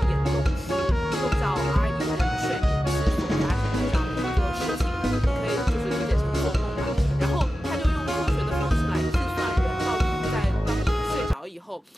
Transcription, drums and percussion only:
0.02 kick loud
0.26 closed hi-hat medium
0.46 kick loud
0.46 cross-stick loud
0.69 closed hi-hat medium
0.89 kick loud
1.12 cross-stick medium
1.12 closed hi-hat loud
1.32 kick loud
1.32 cross-stick loud
1.56 closed hi-hat medium
1.76 kick loud
2.00 closed hi-hat medium
2.20 kick loud
2.20 cross-stick loud
2.43 closed hi-hat medium
2.63 kick loud
2.87 closed hi-hat loud
3.07 kick loud
3.07 snare medium
3.18 snare medium
3.30 snare medium
3.40 snare medium
3.50 kick loud
3.50 crash medium
3.74 closed hi-hat medium
3.94 kick loud
3.94 cross-stick loud
4.17 closed hi-hat medium
4.37 kick loud
4.60 closed hi-hat loud
4.80 kick loud
4.80 cross-stick loud
5.04 closed hi-hat medium
5.24 kick loud
5.48 closed hi-hat medium
5.67 kick loud
5.67 cross-stick loud
5.91 closed hi-hat medium
6.11 kick loud
6.34 closed hi-hat loud
6.54 kick loud
6.54 cross-stick loud
6.78 open hi-hat medium
6.98 kick loud
6.98 hi-hat pedal medium
7.21 closed hi-hat medium
7.41 kick loud
7.41 cross-stick loud
7.64 closed hi-hat medium
7.85 kick loud
8.07 closed hi-hat loud
8.28 kick loud
8.28 cross-stick loud
8.51 open hi-hat medium
8.71 kick loud
8.71 hi-hat pedal medium
8.95 closed hi-hat medium
9.14 kick loud
9.14 cross-stick loud
9.38 closed hi-hat medium
9.57 kick loud
9.79 closed hi-hat loud
10.00 kick loud
10.00 cross-stick loud
10.23 closed hi-hat medium
10.44 kick loud
10.67 closed hi-hat medium
10.87 kick loud
10.87 cross-stick loud
11.10 closed hi-hat medium

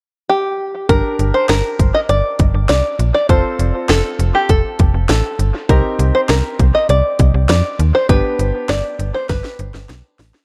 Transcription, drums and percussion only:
0.89 kick loud
0.89 closed hi-hat medium
1.19 closed hi-hat medium
1.49 snare loud
1.49 closed hi-hat medium
1.79 kick medium
1.79 closed hi-hat medium
2.09 closed hi-hat medium
2.39 kick medium
2.39 closed hi-hat medium
2.69 snare loud
2.69 closed hi-hat medium
2.99 closed hi-hat medium
3.29 kick loud
3.29 closed hi-hat medium
3.59 closed hi-hat medium
3.89 snare loud
3.89 closed hi-hat medium
4.20 closed hi-hat medium
4.49 kick medium
4.49 closed hi-hat medium
4.79 kick medium
4.79 closed hi-hat medium
5.09 snare loud
5.09 closed hi-hat medium
5.39 closed hi-hat medium
5.69 kick loud
5.69 closed hi-hat medium
5.99 closed hi-hat medium
6.29 snare loud
6.29 closed hi-hat medium
6.59 kick medium
6.59 closed hi-hat medium
6.89 closed hi-hat medium
7.19 kick medium
7.19 closed hi-hat medium
7.49 snare loud
7.49 closed hi-hat medium
7.80 closed hi-hat medium
8.09 kick loud
8.09 closed hi-hat medium
8.39 closed hi-hat medium
8.69 snare loud
8.69 closed hi-hat medium
9.00 closed hi-hat medium
9.29 kick medium
9.29 snare medium
9.29 closed hi-hat medium
9.44 snare medium
9.59 closed hi-hat medium
9.74 snare medium
9.89 snare medium
9.89 closed hi-hat medium
10.19 snare loud
10.19 open hi-hat medium
10.34 snare medium

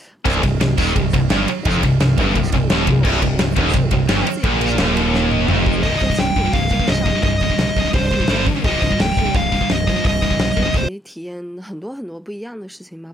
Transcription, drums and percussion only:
0.26 kick loud
0.26 ride loud
0.43 kick medium
0.43 ride medium
0.61 snare loud
0.61 ride loud
0.78 kick loud
0.78 ride medium
0.96 kick loud
0.96 ride loud
1.13 kick medium
1.13 ride medium
1.30 snare loud
1.30 ride loud
1.48 ride medium
1.65 kick loud
1.65 ride loud
1.83 kick medium
1.83 ride medium
2.00 snare loud
2.00 ride loud
2.18 kick loud
2.18 ride medium
2.35 kick medium
2.35 ride medium
2.52 kick medium
2.52 ride medium
2.70 snare loud
2.70 ride loud
2.87 kick medium
2.87 ride medium
3.05 kick loud
3.05 crash loud
3.22 kick medium
3.22 ride medium
3.39 snare loud
3.39 ride loud
3.56 kick loud
3.56 ride medium
3.73 kick medium
3.73 ride loud
3.91 kick medium
3.91 ride medium
4.09 snare loud
4.09 ride loud
4.27 ride medium
4.44 kick loud
4.44 ride loud
4.61 ride medium
4.78 snare loud
4.78 ride loud
4.97 ride medium
5.14 snare medium
5.31 mid tom medium
5.48 mid tom loud
5.66 kick medium
5.83 kick loud
5.83 open hi-hat medium
6.01 kick medium
6.01 open hi-hat medium
6.10 kick medium
6.18 snare loud
6.18 open hi-hat medium
6.36 kick medium
6.36 open hi-hat medium
6.53 kick loud
6.53 open hi-hat medium
6.70 kick medium
6.70 open hi-hat medium
6.79 kick medium
6.87 snare loud
6.87 open hi-hat medium
7.05 kick medium
7.05 open hi-hat medium
7.22 kick loud
7.22 open hi-hat medium
7.40 kick medium
7.40 open hi-hat medium
7.50 kick medium
7.59 snare loud
7.59 open hi-hat medium
7.76 kick medium
7.76 open hi-hat medium
7.93 kick loud
7.93 open hi-hat medium
8.11 kick medium
8.11 open hi-hat medium
8.20 kick medium
8.28 snare loud
8.28 open hi-hat medium
8.46 kick medium
8.46 open hi-hat medium
8.64 kick loud
8.64 open hi-hat medium
8.82 kick medium
8.82 open hi-hat medium
8.91 kick medium
9.00 snare loud
9.00 open hi-hat medium
9.17 kick medium
9.17 open hi-hat medium
9.35 kick loud
9.35 open hi-hat medium
9.52 kick medium
9.52 open hi-hat medium
9.61 kick medium
9.69 snare loud
9.69 open hi-hat medium
9.87 kick medium
9.87 open hi-hat medium
10.05 kick loud
10.05 open hi-hat medium
10.22 kick medium
10.22 open hi-hat medium
10.31 kick medium
10.39 snare loud
10.39 open hi-hat medium
10.57 kick medium
10.57 open hi-hat medium
10.74 kick loud
10.74 open hi-hat medium

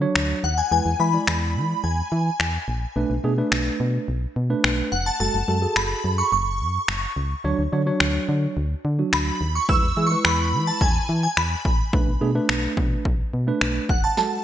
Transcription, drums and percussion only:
0.16 finger snap loud
1.27 finger snap loud
2.40 finger snap loud
3.52 finger snap loud
4.64 finger snap loud
5.76 finger snap loud
6.88 finger snap loud
8.00 finger snap loud
9.13 finger snap loud
9.69 kick loud
10.25 finger snap loud
10.81 kick medium
11.37 finger snap loud
11.65 kick medium
11.93 kick loud
12.49 finger snap loud
12.77 kick medium
13.05 kick medium
13.61 finger snap loud
13.89 kick medium
14.17 snare medium

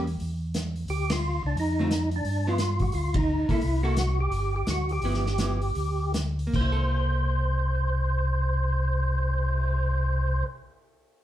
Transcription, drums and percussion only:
0.07 open hi-hat soft
0.20 open hi-hat soft
0.54 snare medium
0.54 closed hi-hat medium
0.76 open hi-hat soft
0.88 open hi-hat soft
1.10 snare medium
1.10 ride medium
1.57 open hi-hat soft
1.91 snare medium
1.91 closed hi-hat medium
2.11 open hi-hat soft
2.25 open hi-hat soft
2.58 snare medium
2.58 closed hi-hat medium
2.79 kick soft
2.79 open hi-hat soft
2.92 open hi-hat soft
3.14 kick medium
3.14 ride medium
3.49 kick medium
3.49 open hi-hat soft
3.61 open hi-hat soft
3.97 snare medium
3.97 closed hi-hat medium
4.32 open hi-hat soft
4.67 snare medium
4.67 closed hi-hat medium
4.89 open hi-hat soft
5.02 open hi-hat soft
5.14 snare soft
5.26 snare soft
5.38 snare medium
5.38 closed hi-hat medium
5.62 open hi-hat soft
5.75 open hi-hat soft
6.14 snare medium
6.14 closed hi-hat medium
6.39 open hi-hat soft
6.54 kick medium
6.54 crash medium
6.79 cymbal swell soft

